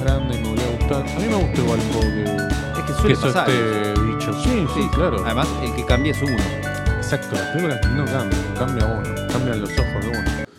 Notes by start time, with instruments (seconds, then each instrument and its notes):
0.08 picked electric bass D2, clean electric guitar D2 C#5, kick, closed hi-hat
0.20 clean electric guitar A4
0.33 clean electric guitar C#4 C#5, closed hi-hat
0.44 clean electric guitar D5, closed hi-hat
0.56 clean electric guitar D3 A3 E5, snare, closed hi-hat
0.68 clean electric guitar D5
0.80 picked electric bass D2, clean electric guitar F#4 A4, kick, closed hi-hat
0.93 clean electric guitar B4, closed hi-hat
1.05 clean electric guitar C#4 D5, snare
1.18 snare
1.28 picked electric bass F#2, clean electric guitar A2 G3 C#5, snare
1.41 clean electric guitar A3 B4, kick
1.53 picked electric bass E2, clean electric guitar C#4 A4, snare
1.65 clean electric guitar C#5, snare
1.77 picked electric bass D2, clean electric guitar E4 A4, snare
1.89 clean electric guitar E5, snare
2.01 clean electric guitar D2 B3 D5, picked electric bass D2, glockenspiel A6, kick, closed hi-hat
2.26 clean electric guitar F#4 E5, closed hi-hat
2.38 glockenspiel F#6, closed hi-hat
2.50 picked electric bass D2, clean electric guitar D3 F#5, kick, snare, closed hi-hat
2.63 clean electric guitar C#5
2.74 clean electric guitar F#4 D5, glockenspiel D6, closed hi-hat
2.87 clean electric guitar D5, closed hi-hat
2.98 picked electric bass D2, clean electric guitar B3 A4, glockenspiel D6, kick, closed hi-hat
3.11 clean electric guitar B4
3.23 clean electric guitar A2 C#5, closed hi-hat
3.36 clean electric guitar B4, closed hi-hat
3.46 clean electric guitar F#4 D5, glockenspiel E6, snare, closed hi-hat
3.60 clean electric guitar D5
3.71 clean electric guitar F#4 A4, closed hi-hat
3.84 clean electric guitar D5, closed hi-hat
3.96 clean electric guitar D2 B3 B4, picked electric bass D3, glockenspiel D6, kick, closed hi-hat
4.08 clean electric guitar A4
4.20 clean electric guitar F#4 E5, closed hi-hat
4.32 clean electric guitar D5, closed hi-hat
4.44 picked electric bass D2, clean electric guitar D3 A4, kick, snare, closed hi-hat
4.57 clean electric guitar B4
4.66 clean electric guitar B4, glockenspiel C#6, closed hi-hat
4.71 clean electric guitar F#4
4.81 clean electric guitar F#4, closed hi-hat
4.93 picked electric bass D2, clean electric guitar B3 C#5, glockenspiel D6, kick, closed hi-hat
5.05 clean electric guitar B4
5.17 clean electric guitar A2 A4, closed hi-hat
5.29 clean electric guitar D5, closed hi-hat
5.42 clean electric guitar F#4 B4, snare, closed hi-hat
5.53 clean electric guitar D5
5.65 clean electric guitar F#4 A4, closed hi-hat
5.78 closed hi-hat
5.89 picked electric bass G1, clean electric guitar G2 B3 D5, glockenspiel B6, kick, closed hi-hat
6.14 clean electric guitar D4 E5, closed hi-hat
6.26 glockenspiel A6, closed hi-hat
6.38 picked electric bass G1, clean electric guitar D3 F#5, kick, snare, closed hi-hat
6.50 clean electric guitar C#5
6.62 clean electric guitar F#4 D5, glockenspiel F#6, closed hi-hat
6.74 clean electric guitar D5, closed hi-hat
6.86 picked electric bass G1, clean electric guitar B3 A4, glockenspiel F#6, kick, closed hi-hat
6.98 clean electric guitar B4
7.10 clean electric guitar D3 C#5, closed hi-hat
7.22 clean electric guitar B4, closed hi-hat
7.34 clean electric guitar F#4 D5, glockenspiel G6, snare, closed hi-hat
7.46 clean electric guitar D5
7.58 clean electric guitar D4 A4, closed hi-hat
7.70 clean electric guitar D5, closed hi-hat
7.82 clean electric guitar G2 B3 B4, picked electric bass G2, glockenspiel F#6, kick, closed hi-hat
7.95 clean electric guitar A4
8.07 clean electric guitar D4 E5, snare, closed hi-hat
8.19 clean electric guitar D5, closed hi-hat
8.31 picked electric bass G1, clean electric guitar D3 A4, kick, snare, closed hi-hat
8.44 clean electric guitar B4
8.56 clean electric guitar F#4 B4, glockenspiel E6, closed hi-hat
8.67 clean electric guitar F#4, closed hi-hat
8.80 picked electric bass G1, clean electric guitar B3 C#5, glockenspiel F#6, kick, closed hi-hat
8.92 clean electric guitar B4
9.04 clean electric guitar D3 A4, closed hi-hat
9.16 clean electric guitar D5, closed hi-hat
9.29 clean electric guitar F#2 B4, snare, closed hi-hat
9.41 clean electric guitar D5
9.52 clean electric guitar E2 A4, closed hi-hat
9.66 closed hi-hat
9.70 glockenspiel B6
9.77 picked electric bass D2, clean electric guitar D2 B3 D5, glockenspiel A6, kick, closed hi-hat
10.02 clean electric guitar D4 E5, closed hi-hat
10.14 glockenspiel G6, closed hi-hat
10.26 picked electric bass D2, clean electric guitar D3 F#5, kick, snare, closed hi-hat
10.39 clean electric guitar C#5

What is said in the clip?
grande y me volvió a gustar. A mí me gusta igual un poco que, Es que suele eso pasar esté dicho. Sí, sí, claro. Además, el que cambia es uno. Exacto, las películas no cambian, cambia uno, cambian los ojos de uno.